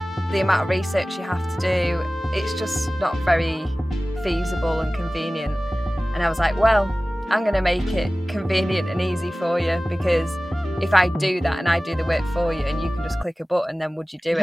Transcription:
Already playing: log drum bass F2, synth keys F3 A3 C4 E4 A4, muted trumpet A4
0.17 log drum bass F2
0.29 synth keys F3 A3 C4 E4 A4
0.43 log drum bass G2
0.69 log drum bass F2
0.82 muted trumpet G4
1.06 synth keys F3 A3 C4 E4 A4
1.32 log drum bass E2, muted trumpet A4
1.58 log drum bass F2, muted trumpet C5
1.72 log drum bass E2, muted trumpet C5
1.84 log drum bass D2, synth keys F3 C4 D4 E4 A4
2.24 log drum bass D2
2.35 synth keys F3 C4 D4 E4 G#4
2.44 synth keys A4
2.50 log drum bass F2
2.76 log drum bass D2
2.87 log drum bass D2
3.13 log drum bass C2, synth keys F3 C4 D4 E4 A4
3.27 log drum bass D2, muted trumpet D5
3.39 log drum bass D2, muted trumpet C5
3.48 muted trumpet A4
3.57 muted trumpet C5
3.65 log drum bass C2
3.79 log drum bass D2
3.90 log drum bass G1, synth keys G3 A#3 D4 F4 A4
4.18 muted trumpet F5
4.31 log drum bass G1
4.42 synth keys G3 A3 D4 F4 A4
4.49 synth keys A#3
4.57 log drum bass A#1
4.83 log drum bass A1
4.95 muted trumpet D5
5.20 synth keys G3 A#3 D4 F4 C5
5.46 log drum bass G1, muted trumpet D5
5.72 log drum bass A#1
5.86 log drum bass A1
5.97 log drum bass G1, synth keys G3 A#3 D4 F4 C5, muted trumpet C5
6.38 log drum bass G1
6.49 synth keys G3 A#3 D4 F4 A4, muted trumpet A#4
6.57 synth keys A#4
6.64 log drum bass A1
6.89 log drum bass G1
7.02 muted trumpet A#4
7.27 synth keys G3 A#3 D4 F4 A5
7.53 log drum bass G1
7.79 log drum bass F1, synth keys F3 A3 C4 E4 G#4
7.87 synth keys A4
7.93 log drum bass G1
8.05 log drum bass F2
8.32 muted trumpet D5
8.45 log drum bass F2
8.56 synth keys F3 G#3 C4 E4 G4
8.63 synth keys A3
8.71 log drum bass G2
8.96 log drum bass F2
9.09 muted trumpet C5
9.34 synth keys F3 A3 C4 E4 G4
9.42 synth keys A4
9.60 log drum bass E2, muted trumpet C5
9.86 log drum bass F2
10.00 log drum bass E2, muted trumpet D5
10.11 log drum bass D2, synth keys E3 C4 D4 E4 A4
10.17 synth keys F3
10.52 log drum bass D2, muted trumpet F5
10.63 synth keys E3 C4 D4 E4 G4, muted trumpet D5
10.69 synth keys F3
10.78 log drum bass F2
11.03 log drum bass D2
11.15 log drum bass D3
11.41 log drum bass D2, synth keys F3 C4 D4 E4 A4
11.67 log drum bass F2, muted trumpet D5
11.93 log drum bass D2, muted trumpet C5
12.07 log drum bass D2
12.19 log drum bass G1, synth keys G3 A#3 D4 F4 A4, muted trumpet A#4
12.45 muted trumpet D5
12.59 log drum bass G1
12.70 synth keys G3 A#3 D4 F4 C5
12.85 log drum bass A#1
12.97 muted trumpet F5
13.10 log drum bass A1

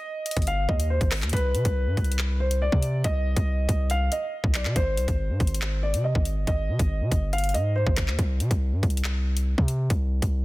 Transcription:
Already playing: grand piano D#5
0.26 closed hi-hat
0.31 closed hi-hat
0.37 808-style bass G1, kick, closed hi-hat
0.42 closed hi-hat
0.47 grand piano F5, closed hi-hat
0.69 808-style bass D#2, grand piano D#5, kick
0.80 closed hi-hat
0.90 grand piano C5
1.01 808-style bass G#1, kick, closed hi-hat
1.11 cross-stick, clap, open hi-hat
1.22 808-style bass D#2, clap, closed hi-hat
1.29 closed hi-hat
1.33 808-style bass C2, grand piano B4, kick, closed hi-hat
1.37 closed hi-hat
1.54 808-style bass C3, closed hi-hat
1.65 808-style bass C2, kick, closed hi-hat
1.87 808-style bass G2
1.97 808-style bass C2, kick, closed hi-hat
2.04 closed hi-hat
2.12 closed hi-hat
2.19 clap
2.40 grand piano C5
2.51 closed hi-hat
2.62 grand piano D5
2.72 808-style bass C3, kick
2.82 closed hi-hat
3.04 808-style bass C2, grand piano D#5, kick, closed hi-hat
3.37 808-style bass C2, kick, closed hi-hat
3.69 808-style bass C2, kick, closed hi-hat
3.90 grand piano F5, closed hi-hat
4.12 grand piano D#5, closed hi-hat
4.44 808-style bass B1, kick
4.54 grand piano D5, clap, closed hi-hat
4.65 808-style bass C3, clap
4.76 808-style bass G#1, grand piano C5, kick, closed hi-hat
4.97 808-style bass C2, closed hi-hat
5.08 808-style bass G#1, kick, closed hi-hat
5.29 808-style bass G#2
5.40 808-style bass G#1, kick, closed hi-hat
5.47 closed hi-hat
5.54 closed hi-hat
5.62 clap
5.83 grand piano D5
5.94 808-style bass C3, closed hi-hat
6.04 grand piano D#5
6.15 808-style bass G#1, kick
6.25 closed hi-hat
6.37 808-style bass G1
6.47 808-style bass G#1, grand piano D#5, kick, closed hi-hat
6.69 808-style bass C3
6.79 808-style bass G#1, kick, closed hi-hat
7.01 808-style bass C3
7.12 808-style bass G1, kick, closed hi-hat
7.33 grand piano F5, closed hi-hat
7.38 closed hi-hat
7.44 closed hi-hat
7.49 closed hi-hat
7.54 808-style bass G#2, grand piano D#5, closed hi-hat
7.76 grand piano C5
7.87 808-style bass G#1, kick
7.97 kick, cross-stick, clap, closed hi-hat
8.08 808-style bass D#2, clap
8.19 808-style bass C2, kick, closed hi-hat
8.40 808-style bass C3, closed hi-hat
8.51 808-style bass C2, kick, closed hi-hat
8.72 808-style bass G2
8.83 808-style bass C2, kick, closed hi-hat
8.90 closed hi-hat
8.97 closed hi-hat
9.04 clap
9.37 closed hi-hat
9.58 808-style bass C3, kick
9.68 closed hi-hat
9.90 808-style bass C2, kick, closed hi-hat
10.22 808-style bass C2, kick, closed hi-hat

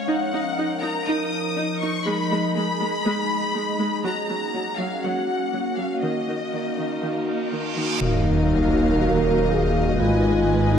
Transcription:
0.07 ambient pad F3 D#4 A#4 D#5, viola section D#4, violin section F#5
0.33 viola section D#4
0.58 viola section D#4
0.82 viola section D#4, violin section A#5
1.06 viola section D#4, violin section D#6
1.57 viola section D#4
1.80 viola section D#4, violin section C#6
2.05 viola section G#3, ambient pad G#3 G#4, violin section B5
2.31 viola section G#3
2.55 viola section G#3, violin section B5
2.80 viola section G#3
3.05 viola section G#3
3.55 viola section G#3
3.79 viola section G#3
4.04 viola section F#3, ambient pad A#3 C#4 F#4 F#5, violin section A#5
4.29 viola section F#3
4.54 viola section F#3
4.78 viola section F#3, violin section F5
5.02 viola section F#3, violin section F#5
5.53 viola section F#3
5.77 viola section F#3, violin section F5
6.02 viola section D#3, ambient pad D#4 F5, violin section D#5, reverse cymbal
6.28 viola section D#3
6.53 viola section D#3
6.78 viola section D#3
7.03 viola section D#3
7.52 viola section D#3
7.77 viola section D#3
8.00 detuned saw bass D#1, cello section D#2, double bass section D#2, viola section F#3 A#4, ambient pad A#3 D#4 F#4 F5, french horn section D#4, violin section D#5 F5, sub drop
9.01 french horn section A#4
9.51 french horn section G#4
9.87 french horn section F#4
9.97 double bass section G#1, detuned saw bass G#1, cello section G#2, viola section G#3 B4, ambient pad B3 G#4 D#5, french horn section F4, violin section G#5
10.73 french horn section D#4

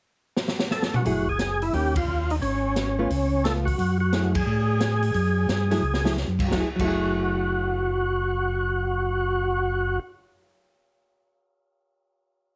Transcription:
0.36 snare
0.48 snare
0.59 snare
0.71 tonewheel organ A4, snare
0.82 snare
0.94 tonewheel organ F#4, mid tom
1.05 tonewheel organ F#1 F#4, hollow-body jazz guitar F#3 A3 E4 G#4, kick, open hi-hat
1.27 tonewheel organ G#4, kick
1.39 tonewheel organ G#4, snare, closed hi-hat
1.62 tonewheel organ E4, open hi-hat
1.73 tonewheel organ D#2 G4, hollow-body jazz guitar D#3 A#3 C#4 G4, kick, open hi-hat
1.95 tonewheel organ F4, kick, ride
2.08 tonewheel organ D#2
2.30 tonewheel organ D#4, open hi-hat
2.42 tonewheel organ G#1 C#4, kick, open hi-hat
2.76 snare, closed hi-hat
2.99 hollow-body jazz guitar A3 B3 F4
3.10 tonewheel organ C#2, kick, open hi-hat
3.44 hollow-body jazz guitar A3 B3 F4, tonewheel organ A4, snare, closed hi-hat
3.65 tonewheel organ F#4, kick, open hi-hat
3.78 tonewheel organ F#2, kick, open hi-hat
4.00 tonewheel organ F#4
4.13 hollow-body jazz guitar F#3 A3 E4 G#4, snare, closed hi-hat
4.35 tonewheel organ G#4, kick, ride
4.46 tonewheel organ A2
4.80 snare, closed hi-hat
5.02 open hi-hat
5.14 tonewheel organ F#2, kick, open hi-hat
5.48 tonewheel organ G2, snare, closed hi-hat
5.71 hollow-body jazz guitar F#3 A3 E4 G#4, snare, open hi-hat
5.82 tonewheel organ C#2
5.94 snare
6.05 hollow-body jazz guitar F#3 A3 E4 G#4, snare
6.17 snare
6.28 tonewheel organ F#2
6.39 tonewheel organ G2, kick, crash
6.48 tonewheel organ F#1, hollow-body jazz guitar F#3, kick, snare
6.52 hollow-body jazz guitar A3, tonewheel organ F#4
6.57 hollow-body jazz guitar E4 G#4
6.76 tonewheel organ F#1, hollow-body jazz guitar F#3, kick, crash
6.81 hollow-body jazz guitar A3 E4, tonewheel organ F#4
6.87 hollow-body jazz guitar G#4

